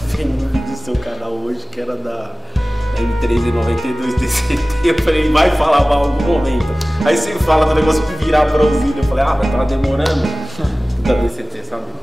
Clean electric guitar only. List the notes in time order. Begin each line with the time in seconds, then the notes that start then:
0.54 G#3 B3 D#4 G#4
2.96 G#3 B3 D#4 G#4
3.77 G#3 B3 D#4 G#4
4.43 muted clean electric guitar stroke
4.58 G#3 B3 D#4 G#4
5.39 G#3 B3 D#4 G#4
6.20 G#3 B3 D#4 G#4
7.00 G#3 B3 D#4 G#4
7.67 muted clean electric guitar stroke
7.81 G#3 B3 D#4 G#4
8.62 G#3 B3 D#4 G#4
9.43 G#3 B3 D#4 G#4
10.24 G#3 B3 D#4 G#4
11.05 G#3 B3 D#4 G#4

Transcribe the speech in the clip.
vendo um vídeo do seu canal hoje que era da, da M3 92 DCT. Eu falei, vai falar mal algum momento. Aí você fala do negócio de virar bronzina. Eu falei, ah, mas tava demorando. da DCT, sabe?